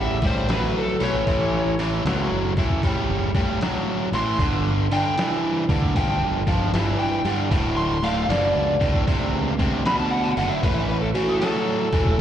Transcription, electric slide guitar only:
0.00 0.23 E5 medium
0.26 0.50 C5 loud
0.51 0.75 B4 medium
0.78 1.02 A4 medium
1.03 3.32 C#5 medium
4.15 4.39 C6 loud
4.93 5.17 G5 loud
5.97 6.21 G5 medium
6.99 7.24 G5 medium
7.77 8.02 C6 loud
8.04 8.29 F5 medium
8.30 8.80 D5 loud
9.86 9.99 B5 loud
9.99 10.09 A5 medium
10.11 10.36 F#5 medium
10.23 10.30 A5 medium
10.38 10.54 F#5 loud
10.50 10.60 E5 medium
10.63 10.80 B4 loud
10.74 10.86 E5 medium
10.89 11.01 B4 medium
11.01 11.08 A4 medium
11.14 11.31 F#4 medium
11.28 11.39 A4 medium
11.40 12.20 A4 loud

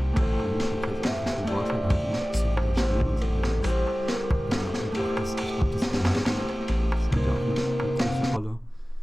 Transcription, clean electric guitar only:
0.00 0.12 C3 medium
0.00 0.12 A#3 medium
0.00 0.13 D#4 medium
0.00 0.13 C5 medium
0.14 1.41 A3 medium
0.14 1.42 E4 medium
0.18 1.43 G4 medium
0.18 1.44 C5 loud
1.44 2.71 A3 medium
1.44 2.72 E4 medium
1.49 2.73 G4 medium
1.49 2.75 C5 medium
2.77 3.60 A3 medium
2.77 3.60 E4 medium
2.77 3.60 G4 medium
2.77 3.61 C5 medium
3.62 4.89 G3 medium
3.62 4.90 E4 medium
3.67 4.91 G4 medium
3.67 4.92 C5 loud
4.92 6.19 A3 medium
4.92 6.20 E4 medium
4.97 6.22 G4 medium
4.97 6.23 C5 medium
6.26 7.08 A3 medium
6.26 7.08 E4 medium
6.26 7.09 G4 medium
6.26 7.09 C5 medium
7.11 8.37 C3 loud
7.11 8.37 A#3 medium
7.15 8.37 D#4 medium
7.15 8.37 C5 loud

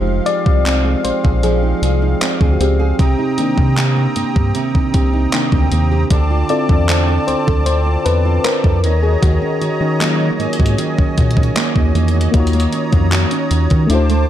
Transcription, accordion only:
0.00 8.80 C4 medium
0.00 2.96 F5 medium
3.00 6.08 G5 medium
3.00 6.08 A#5 medium
3.00 6.08 D#6 medium
6.12 8.81 D5 medium
6.12 8.81 A5 medium
6.12 8.82 D6 medium
8.84 12.31 C#5 medium
8.84 12.31 D#5 medium
8.84 10.38 A#5 medium
8.84 12.31 D#6 medium
10.39 12.32 G#5 medium
12.34 13.89 C#5 medium
12.34 13.89 A#5 medium
12.34 13.89 D#6 medium
13.90 14.29 C5 medium
13.90 14.29 A5 medium
13.90 14.29 D6 medium

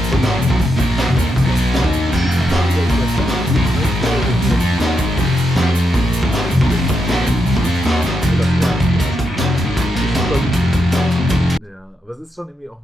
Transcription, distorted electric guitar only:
0.00 0.11 A#2 medium
0.00 0.12 F3 loud
0.00 0.12 A#3 loud
0.11 0.38 G#2 medium
0.11 0.38 D#3 medium
0.11 0.40 G#3 medium
0.38 0.49 F2 medium
0.38 0.47 C3 medium
0.48 0.58 B2 medium
0.48 0.58 F#3 medium
0.57 0.74 F2 medium
0.57 0.74 C3 medium
0.76 1.06 A#2 medium
0.76 1.06 F3 loud
0.76 1.07 A#3 loud
1.07 1.17 F2 medium
1.07 1.16 C3 medium
1.16 1.26 D#3 medium
1.16 1.26 A#3 loud
1.27 muted distorted electric guitar stroke medium
1.35 1.45 F2 medium
1.35 1.43 C3 medium
1.44 1.82 B2 medium
1.44 1.83 F#3 medium
1.44 1.83 B3 medium
1.83 2.11 D#3 medium
1.83 2.11 A#3 medium
1.83 2.12 D#4 medium
2.10 2.49 F2 medium
2.10 2.48 C3 medium
2.10 2.48 F3 medium
2.49 2.87 F3 medium
2.49 2.88 C4 medium
2.49 2.88 F4 loud
2.88 3.16 A#2 medium
2.88 3.16 F3 loud
2.88 3.17 A#3 loud
3.15 3.44 G#2 medium
3.15 3.45 D#3 medium
3.15 3.45 G#3 medium
3.46 3.55 F2 medium
3.46 3.55 C3 medium
3.55 3.64 B2 medium
3.55 3.65 F#3 medium
3.65 3.74 A#2 medium
3.65 3.74 F3 loud
3.74 3.82 F2 loud
3.74 3.83 C3 loud
3.83 4.02 G#2 medium
3.83 4.02 D#3 medium
3.83 4.02 G#3 loud
4.02 4.21 A#2 medium
4.02 4.21 F3 loud
4.02 4.21 A#3 loud
4.21 4.30 B2 medium
4.21 4.31 F#3 loud
4.32 4.40 A#2 medium
4.32 4.41 F3 medium
4.41 4.50 C3 medium
4.41 4.50 G3 loud
4.50 4.59 A#2 medium
4.50 4.58 F3 loud
4.59 4.78 F3 loud
4.59 4.78 C4 medium
4.59 4.79 F4 loud
4.79 4.97 D#3 medium
4.79 4.98 A#3 loud
4.79 4.98 D#4 loud
4.98 5.17 G#2 medium
4.98 5.17 D#3 medium
4.98 5.17 G#3 loud
5.18 5.55 F2 medium
5.18 5.55 C3 loud
5.18 5.55 F3 loud
5.56 5.93 F3 medium
5.56 5.94 C4 loud
5.56 5.94 F4 medium
5.94 6.22 A#2 medium
5.94 6.22 F3 loud
5.94 6.22 A#3 loud
6.22 6.49 G#2 medium
6.22 6.50 D#3 loud
6.22 6.51 G#3 loud
6.50 6.60 F2 medium
6.50 6.60 C3 medium
6.61 6.68 B2 medium
6.61 6.69 F#3 medium
6.68 6.78 A#2 medium
6.68 6.79 F3 loud
6.78 6.87 F2 medium
6.78 6.88 C3 loud
6.89 7.07 G#2 medium
6.89 7.07 D#3 medium
6.89 7.08 G#3 loud
7.08 7.26 A#2 medium
7.08 7.26 F3 medium
7.08 7.27 A#3 loud
7.27 7.36 B2 loud
7.27 7.36 F#3 medium
7.37 7.45 A#2 medium
7.37 7.46 F3 medium
7.46 7.55 C3 loud
7.46 7.55 G3 loud
7.55 7.64 A#2 medium
7.55 7.63 F3 loud
7.64 7.83 F3 medium
7.64 7.84 C4 loud
7.64 7.84 F4 loud
7.84 8.03 D#3 medium
7.84 8.03 A#3 medium
7.84 8.03 D#4 medium
8.03 8.22 G#2 medium
8.03 8.22 D#3 medium
8.03 8.22 G#3 medium
8.23 8.69 F2 medium
8.23 8.69 C3 medium
8.23 8.71 F3 loud
8.69 8.78 G#2 medium
8.69 8.79 D#3 medium
8.79 8.98 F2 medium
8.79 8.98 C3 medium
8.79 8.99 F3 loud
8.98 9.08 D#3 medium
8.98 9.08 A#3 loud
9.09 muted distorted electric guitar stroke medium
9.37 9.54 F2 medium
9.37 9.54 C3 medium
9.37 9.57 F3 medium
9.55 9.64 F2 medium
9.55 9.65 C3 medium
9.65 9.94 G#2 medium
9.65 9.95 D#3 medium
9.65 9.95 G#3 loud
9.96 10.14 A#2 medium
9.96 10.14 F3 loud
9.96 10.15 A#3 loud
10.15 10.23 F2 medium
10.15 10.24 C3 medium
10.23 10.42 G#2 medium
10.23 10.43 D#3 loud
10.23 10.43 G#3 loud
10.43 10.51 F2 medium
10.43 10.52 C3 medium
10.52 11.18 F2 medium
10.52 11.18 C3 loud
10.52 11.20 F3 loud
11.20 11.27 F2 medium
11.20 11.28 C3 medium
11.29 11.57 F2 medium
11.29 11.57 C3 medium
11.29 11.57 F3 loud

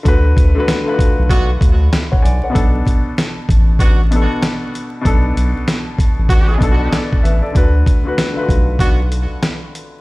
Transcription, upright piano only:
0.00 0.03 D3 medium
0.00 0.40 D3 medium
0.00 0.05 A3 medium
0.00 0.88 F4 medium
0.00 0.06 F#4 medium
0.00 0.08 B4 medium
0.05 0.41 A3 medium
0.05 0.42 F#4 medium
0.05 0.43 B4 loud
0.55 0.77 D3 loud
0.55 0.78 A3 medium
0.55 0.79 F#4 medium
0.60 0.79 B4 loud
0.84 1.80 D3 medium
0.84 1.80 A3 medium
0.84 0.92 F4 medium
0.89 1.82 B4 medium
0.94 1.84 F#4 medium
2.11 2.23 C#5 medium
2.11 2.23 F#5 medium
2.22 2.42 D5 medium
2.22 2.42 G#5 medium
2.43 2.73 C#5 medium
2.43 2.73 F#5 medium
2.50 3.46 B2 medium
2.50 3.47 B3 medium
2.50 3.48 D4 medium
2.55 3.49 A4 medium
4.11 4.83 B2 medium
4.11 4.84 B3 medium
4.11 4.85 D4 medium
4.16 4.86 A4 medium
5.01 5.97 B2 medium
5.01 5.98 B3 medium
5.01 5.99 D4 medium
5.06 5.99 A4 medium
6.58 7.32 B2 medium
6.58 7.33 B3 medium
6.58 7.34 D4 medium
6.63 6.92 A4 medium
6.93 7.23 A4 medium
6.93 7.22 D5 medium
7.23 7.42 B4 medium
7.23 7.42 E5 medium
7.42 7.73 A4 medium
7.42 7.72 D5 medium
7.52 7.90 D3 medium
7.52 7.91 A3 medium
7.52 7.92 F#4 medium
7.57 7.92 B4 medium
8.04 8.26 D3 medium
8.04 8.27 A3 medium
8.04 8.28 F#4 medium
8.08 8.29 B4 medium
8.33 9.29 D3 medium
8.33 9.30 A3 medium
8.33 8.42 F4 medium
8.38 9.32 B4 medium
8.43 9.34 F#4 medium

